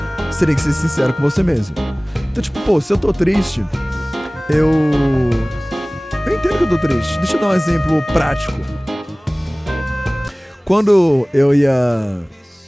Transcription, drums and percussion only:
0.18 closed hi-hat
0.39 closed hi-hat
0.57 kick, cross-stick, closed hi-hat
0.76 closed hi-hat
0.98 closed hi-hat
1.36 kick, closed hi-hat
1.56 closed hi-hat
1.76 closed hi-hat
2.15 kick, cross-stick, closed hi-hat
2.35 closed hi-hat
2.55 open hi-hat
2.95 kick, closed hi-hat
3.14 closed hi-hat
3.34 closed hi-hat
3.55 closed hi-hat
3.73 kick, cross-stick, closed hi-hat
3.92 closed hi-hat
4.13 closed hi-hat
4.52 kick, closed hi-hat
4.73 closed hi-hat
4.93 closed hi-hat
5.32 kick, cross-stick, closed hi-hat
5.51 closed hi-hat
5.71 open hi-hat
6.11 closed hi-hat
6.31 closed hi-hat
6.51 closed hi-hat
6.90 cross-stick, closed hi-hat
7.09 closed hi-hat
7.30 closed hi-hat
7.50 cross-stick, closed hi-hat
7.68 closed hi-hat
7.89 closed hi-hat
8.09 closed hi-hat
8.48 cross-stick, closed hi-hat
8.68 closed hi-hat
8.87 closed hi-hat
9.09 closed hi-hat
9.27 kick, closed hi-hat, crash
9.47 closed hi-hat
9.67 closed hi-hat
9.87 closed hi-hat
10.06 kick, cross-stick, closed hi-hat
10.25 closed hi-hat

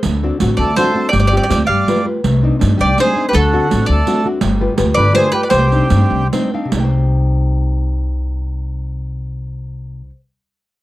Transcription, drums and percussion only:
0.03 riq
0.40 riq
0.59 riq
0.77 riq
1.13 riq
1.50 riq
1.88 riq
2.24 riq
2.61 riq
2.79 riq
2.98 riq
3.33 riq
3.71 riq
3.88 riq
4.07 riq
4.41 riq
4.78 riq
4.96 riq
5.15 riq
5.51 riq
5.72 riq
5.90 riq
6.33 riq
6.72 riq

